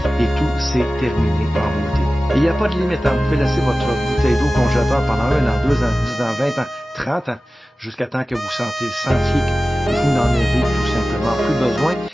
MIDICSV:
0, 0, Header, 1, 6, 480
1, 0, Start_track
1, 0, Key_signature, -4, "minor"
1, 0, Tempo, 750939
1, 29, Time_signature, 4, 2, 24, 8
1, 4349, Tempo, 761421
1, 7678, End_track
2, 0, Start_track
2, 0, Title_t, "Harmonica"
2, 0, Program_c, 0, 22
2, 40, Note_on_c, 0, 77, 74
2, 517, Note_off_c, 0, 77, 0
2, 2203, Note_on_c, 0, 79, 88
2, 2679, Note_on_c, 0, 80, 105
2, 2688, Note_off_c, 0, 79, 0
2, 3160, Note_on_c, 0, 77, 96
2, 3170, Note_off_c, 0, 80, 0
2, 3638, Note_on_c, 0, 75, 82
2, 3648, Note_off_c, 0, 77, 0
2, 4593, Note_off_c, 0, 75, 0
2, 5321, Note_on_c, 0, 75, 94
2, 5806, Note_on_c, 0, 79, 108
2, 5815, Note_off_c, 0, 75, 0
2, 6280, Note_off_c, 0, 79, 0
2, 6289, Note_on_c, 0, 77, 107
2, 6616, Note_off_c, 0, 77, 0
2, 6616, Note_on_c, 0, 75, 107
2, 6736, Note_off_c, 0, 75, 0
2, 6766, Note_on_c, 0, 75, 99
2, 7093, Note_off_c, 0, 75, 0
2, 7125, Note_on_c, 0, 73, 89
2, 7452, Note_off_c, 0, 73, 0
2, 7482, Note_on_c, 0, 75, 80
2, 7582, Note_off_c, 0, 75, 0
2, 7678, End_track
3, 0, Start_track
3, 0, Title_t, "String section"
3, 0, Program_c, 1, 48
3, 0, Note_on_c, 1, 82, 69
3, 29, Note_on_c, 1, 77, 58
3, 30, Note_on_c, 1, 68, 65
3, 31, Note_on_c, 1, 73, 61
3, 1929, Note_off_c, 1, 82, 0
3, 1936, Note_off_c, 1, 68, 0
3, 1936, Note_off_c, 1, 77, 0
3, 1937, Note_off_c, 1, 73, 0
3, 1954, Note_on_c, 1, 72, 65
3, 1955, Note_on_c, 1, 68, 69
3, 1955, Note_on_c, 1, 75, 66
3, 1955, Note_on_c, 1, 84, 81
3, 3850, Note_off_c, 1, 72, 0
3, 3851, Note_off_c, 1, 68, 0
3, 3851, Note_off_c, 1, 75, 0
3, 3851, Note_off_c, 1, 84, 0
3, 5798, Note_on_c, 1, 63, 66
3, 5799, Note_on_c, 1, 67, 69
3, 5799, Note_on_c, 1, 68, 66
3, 5801, Note_on_c, 1, 53, 73
3, 5801, Note_on_c, 1, 77, 84
3, 7678, Note_off_c, 1, 53, 0
3, 7678, Note_off_c, 1, 63, 0
3, 7678, Note_off_c, 1, 67, 0
3, 7678, Note_off_c, 1, 68, 0
3, 7678, Note_off_c, 1, 77, 0
3, 7678, End_track
4, 0, Start_track
4, 0, Title_t, "Grand piano"
4, 0, Program_c, 2, 0
4, 0, Control_c, 2, 64, 127
4, 26, Note_on_c, 2, 56, 83
4, 29, Note_on_c, 2, 65, 73
4, 30, Note_on_c, 2, 49, 54
4, 33, Note_on_c, 2, 73, 88
4, 38, Control_c, 2, 64, 0
4, 152, Control_c, 2, 64, 127
4, 486, Note_off_c, 2, 56, 0
4, 488, Note_off_c, 2, 65, 0
4, 490, Note_off_c, 2, 73, 0
4, 503, Note_on_c, 2, 56, 58
4, 508, Note_on_c, 2, 65, 55
4, 511, Note_on_c, 2, 73, 67
4, 728, Note_off_c, 2, 49, 0
4, 965, Note_off_c, 2, 56, 0
4, 968, Note_off_c, 2, 65, 0
4, 969, Note_off_c, 2, 73, 0
4, 991, Note_on_c, 2, 56, 80
4, 995, Note_on_c, 2, 65, 71
4, 998, Note_on_c, 2, 73, 82
4, 1231, Note_on_c, 2, 82, 63
4, 1307, Note_off_c, 2, 82, 0
4, 1314, Note_on_c, 2, 80, 61
4, 1449, Note_off_c, 2, 56, 0
4, 1451, Note_off_c, 2, 65, 0
4, 1453, Note_off_c, 2, 73, 0
4, 1463, Note_off_c, 2, 80, 0
4, 1466, Note_on_c, 2, 56, 87
4, 1469, Note_on_c, 2, 77, 72
4, 1471, Note_on_c, 2, 65, 79
4, 1473, Note_on_c, 2, 73, 96
4, 1621, Note_off_c, 2, 77, 0
4, 1623, Note_off_c, 2, 73, 0
4, 1633, Note_on_c, 2, 73, 67
4, 1783, Note_off_c, 2, 73, 0
4, 1794, Note_on_c, 2, 72, 62
4, 1927, Note_off_c, 2, 56, 0
4, 1929, Note_off_c, 2, 65, 0
4, 1943, Note_off_c, 2, 72, 0
4, 1947, Note_on_c, 2, 56, 102
4, 1951, Note_on_c, 2, 63, 86
4, 1953, Note_on_c, 2, 48, 68
4, 1954, Note_on_c, 2, 72, 111
4, 1964, Control_c, 2, 64, 0
4, 2065, Control_c, 2, 64, 127
4, 2406, Note_off_c, 2, 56, 0
4, 2409, Note_off_c, 2, 63, 0
4, 2410, Note_off_c, 2, 72, 0
4, 2428, Note_on_c, 2, 56, 63
4, 2430, Note_on_c, 2, 63, 59
4, 2433, Note_on_c, 2, 72, 70
4, 2646, Note_off_c, 2, 48, 0
4, 2886, Note_off_c, 2, 56, 0
4, 2887, Note_off_c, 2, 63, 0
4, 2888, Note_off_c, 2, 72, 0
4, 2906, Note_on_c, 2, 56, 65
4, 2909, Note_on_c, 2, 63, 62
4, 2913, Note_on_c, 2, 68, 73
4, 3364, Note_off_c, 2, 56, 0
4, 3366, Note_off_c, 2, 63, 0
4, 3367, Note_off_c, 2, 68, 0
4, 3389, Note_on_c, 2, 56, 76
4, 3391, Note_on_c, 2, 63, 71
4, 3395, Note_on_c, 2, 72, 85
4, 3845, Note_off_c, 2, 56, 0
4, 3846, Note_off_c, 2, 63, 0
4, 3848, Note_off_c, 2, 72, 0
4, 3879, Control_c, 2, 64, 0
4, 5795, Note_on_c, 2, 56, 85
4, 5799, Note_on_c, 2, 65, 85
4, 5803, Note_on_c, 2, 75, 96
4, 5900, Control_c, 2, 64, 127
4, 6251, Note_off_c, 2, 56, 0
4, 6253, Note_off_c, 2, 65, 0
4, 6255, Note_off_c, 2, 75, 0
4, 6274, Note_on_c, 2, 56, 70
4, 6278, Note_on_c, 2, 65, 63
4, 6280, Note_on_c, 2, 75, 78
4, 6730, Note_off_c, 2, 56, 0
4, 6732, Note_off_c, 2, 65, 0
4, 6733, Note_off_c, 2, 75, 0
4, 6754, Note_on_c, 2, 56, 65
4, 6759, Note_on_c, 2, 65, 67
4, 6761, Note_on_c, 2, 75, 72
4, 7207, Note_off_c, 2, 56, 0
4, 7210, Note_off_c, 2, 65, 0
4, 7211, Note_off_c, 2, 75, 0
4, 7235, Note_on_c, 2, 56, 76
4, 7238, Note_on_c, 2, 65, 70
4, 7242, Note_on_c, 2, 75, 85
4, 7678, Note_off_c, 2, 56, 0
4, 7678, Note_off_c, 2, 65, 0
4, 7678, Note_off_c, 2, 75, 0
4, 7678, End_track
5, 0, Start_track
5, 0, Title_t, "Clean electric guitar"
5, 0, Program_c, 3, 27
5, 26, Note_on_c, 3, 49, 67
5, 29, Note_on_c, 3, 53, 65
5, 32, Note_on_c, 3, 56, 65
5, 34, Note_on_c, 3, 65, 69
5, 35, Note_on_c, 3, 68, 67
5, 498, Note_off_c, 3, 53, 0
5, 506, Note_on_c, 3, 53, 53
5, 509, Note_off_c, 3, 56, 0
5, 509, Note_off_c, 3, 65, 0
5, 510, Note_off_c, 3, 49, 0
5, 512, Note_on_c, 3, 56, 58
5, 517, Note_off_c, 3, 68, 0
5, 517, Note_on_c, 3, 65, 53
5, 520, Note_on_c, 3, 68, 60
5, 739, Note_off_c, 3, 68, 0
5, 746, Note_off_c, 3, 65, 0
5, 747, Note_on_c, 3, 68, 58
5, 750, Note_off_c, 3, 53, 0
5, 753, Note_off_c, 3, 56, 0
5, 754, Note_on_c, 3, 65, 51
5, 760, Note_on_c, 3, 56, 43
5, 985, Note_off_c, 3, 56, 0
5, 986, Note_off_c, 3, 65, 0
5, 987, Note_on_c, 3, 49, 76
5, 989, Note_off_c, 3, 68, 0
5, 990, Note_on_c, 3, 53, 74
5, 992, Note_on_c, 3, 56, 82
5, 994, Note_on_c, 3, 65, 86
5, 997, Note_on_c, 3, 68, 84
5, 1462, Note_off_c, 3, 53, 0
5, 1470, Note_on_c, 3, 53, 56
5, 1471, Note_off_c, 3, 49, 0
5, 1471, Note_off_c, 3, 65, 0
5, 1473, Note_off_c, 3, 56, 0
5, 1476, Note_on_c, 3, 56, 62
5, 1479, Note_on_c, 3, 65, 64
5, 1481, Note_off_c, 3, 68, 0
5, 1484, Note_on_c, 3, 68, 65
5, 1952, Note_on_c, 3, 48, 78
5, 1953, Note_off_c, 3, 53, 0
5, 1955, Note_off_c, 3, 56, 0
5, 1956, Note_on_c, 3, 51, 81
5, 1957, Note_off_c, 3, 65, 0
5, 1958, Note_on_c, 3, 56, 85
5, 1959, Note_off_c, 3, 68, 0
5, 1960, Note_on_c, 3, 60, 86
5, 1961, Note_on_c, 3, 68, 94
5, 2426, Note_off_c, 3, 51, 0
5, 2427, Note_off_c, 3, 56, 0
5, 2428, Note_on_c, 3, 51, 57
5, 2433, Note_off_c, 3, 48, 0
5, 2435, Note_off_c, 3, 68, 0
5, 2435, Note_on_c, 3, 56, 58
5, 2436, Note_off_c, 3, 60, 0
5, 2439, Note_on_c, 3, 60, 68
5, 2442, Note_on_c, 3, 68, 63
5, 2662, Note_off_c, 3, 68, 0
5, 2669, Note_off_c, 3, 60, 0
5, 2670, Note_off_c, 3, 51, 0
5, 2670, Note_on_c, 3, 68, 52
5, 2673, Note_off_c, 3, 56, 0
5, 2677, Note_on_c, 3, 60, 46
5, 2683, Note_on_c, 3, 56, 43
5, 2907, Note_off_c, 3, 56, 0
5, 2909, Note_off_c, 3, 60, 0
5, 2910, Note_on_c, 3, 48, 74
5, 2911, Note_off_c, 3, 68, 0
5, 2913, Note_on_c, 3, 51, 73
5, 2915, Note_on_c, 3, 56, 76
5, 2917, Note_on_c, 3, 60, 79
5, 2919, Note_on_c, 3, 68, 83
5, 3386, Note_off_c, 3, 56, 0
5, 3387, Note_off_c, 3, 51, 0
5, 3389, Note_on_c, 3, 51, 51
5, 3390, Note_off_c, 3, 48, 0
5, 3394, Note_off_c, 3, 68, 0
5, 3394, Note_on_c, 3, 56, 60
5, 3396, Note_off_c, 3, 60, 0
5, 3399, Note_on_c, 3, 60, 63
5, 3402, Note_on_c, 3, 68, 60
5, 3871, Note_off_c, 3, 56, 0
5, 3875, Note_off_c, 3, 68, 0
5, 4195, Note_off_c, 3, 51, 0
5, 4195, Note_off_c, 3, 60, 0
5, 5794, Note_on_c, 3, 41, 70
5, 5796, Note_on_c, 3, 48, 81
5, 5798, Note_on_c, 3, 51, 79
5, 5800, Note_on_c, 3, 56, 79
5, 5801, Note_on_c, 3, 60, 82
5, 5803, Note_on_c, 3, 65, 84
5, 6269, Note_off_c, 3, 51, 0
5, 6269, Note_off_c, 3, 56, 0
5, 6271, Note_on_c, 3, 51, 60
5, 6273, Note_off_c, 3, 60, 0
5, 6274, Note_off_c, 3, 41, 0
5, 6275, Note_off_c, 3, 48, 0
5, 6276, Note_on_c, 3, 56, 62
5, 6281, Note_on_c, 3, 60, 59
5, 6283, Note_off_c, 3, 65, 0
5, 6285, Note_on_c, 3, 65, 65
5, 6750, Note_off_c, 3, 56, 0
5, 6751, Note_on_c, 3, 41, 71
5, 6752, Note_off_c, 3, 51, 0
5, 6752, Note_off_c, 3, 60, 0
5, 6754, Note_on_c, 3, 48, 79
5, 6755, Note_on_c, 3, 51, 79
5, 6757, Note_on_c, 3, 56, 88
5, 6759, Note_off_c, 3, 65, 0
5, 6759, Note_on_c, 3, 60, 80
5, 6761, Note_on_c, 3, 65, 84
5, 7225, Note_off_c, 3, 51, 0
5, 7226, Note_off_c, 3, 56, 0
5, 7227, Note_on_c, 3, 51, 55
5, 7230, Note_off_c, 3, 41, 0
5, 7231, Note_off_c, 3, 48, 0
5, 7233, Note_on_c, 3, 56, 63
5, 7234, Note_off_c, 3, 60, 0
5, 7238, Note_off_c, 3, 65, 0
5, 7241, Note_on_c, 3, 65, 70
5, 7457, Note_off_c, 3, 65, 0
5, 7465, Note_on_c, 3, 65, 53
5, 7467, Note_off_c, 3, 56, 0
5, 7468, Note_off_c, 3, 51, 0
5, 7469, Note_on_c, 3, 60, 45
5, 7475, Note_on_c, 3, 56, 47
5, 7478, Note_on_c, 3, 51, 45
5, 7678, Note_off_c, 3, 51, 0
5, 7678, Note_off_c, 3, 56, 0
5, 7678, Note_off_c, 3, 60, 0
5, 7678, Note_off_c, 3, 65, 0
5, 7678, End_track
6, 0, Start_track
6, 0, Title_t, "Fingered electric bass"
6, 0, Program_c, 4, 33
6, 29, Note_on_c, 4, 37, 89
6, 727, Note_off_c, 4, 37, 0
6, 751, Note_on_c, 4, 39, 80
6, 1208, Note_off_c, 4, 39, 0
6, 1234, Note_on_c, 4, 37, 82
6, 1929, Note_off_c, 4, 37, 0
6, 1952, Note_on_c, 4, 36, 88
6, 2646, Note_off_c, 4, 36, 0
6, 2670, Note_on_c, 4, 37, 82
6, 2894, Note_off_c, 4, 37, 0
6, 2911, Note_on_c, 4, 36, 94
6, 3365, Note_off_c, 4, 36, 0
6, 3391, Note_on_c, 4, 36, 80
6, 3614, Note_off_c, 4, 36, 0
6, 3627, Note_on_c, 4, 34, 94
6, 3851, Note_off_c, 4, 34, 0
6, 5796, Note_on_c, 4, 29, 94
6, 6490, Note_off_c, 4, 29, 0
6, 6513, Note_on_c, 4, 36, 81
6, 7678, Note_off_c, 4, 36, 0
6, 7678, End_track
0, 0, End_of_file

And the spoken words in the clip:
et tout s'est terminé en beauté. il n'y a pas de limite. Hein. Vous pouvez laisser votre bouteille d'eau congélateur pendant un an, deux ans, dix ans, vingt ans, trente ans, jusqu'à temps que vous sentez, sentiez que vous n'en avez tout simplement plus besoin